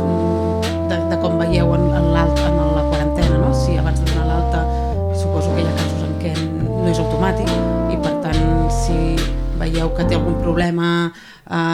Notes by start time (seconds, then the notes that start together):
Already playing: F2 F3 A3 C4 D4 G4
0.62 snare, hi-hat pedal
0.68 E4
1.21 A3 C4 A4
1.49 C2, brush sweep
1.55 D4
2.36 snare, hi-hat pedal
2.92 snare
3.16 D#3 A#3
3.21 C2 C4 D4, brush sweep, snare
3.26 C4 G4
4.06 A#3, snare, hi-hat pedal
4.92 F2 G3, brush sweep
5.48 D#3 A3 C4 D4
5.53 G4
5.77 snare, hi-hat pedal
6.34 snare
6.60 A#1 A3, brush sweep
7.43 F3 A#3 E4, snare, hi-hat pedal
7.48 C4 D4 A4
7.99 D4, muted upright bass stroke, snare
8.30 F1 A#3, brush sweep, snare
8.88 C4 D4 E4 A#4
9.17 snare, hi-hat pedal
9.74 snare
9.79 C4
10.01 G1 F3 A#3 C4 D4, brush sweep
10.06 A4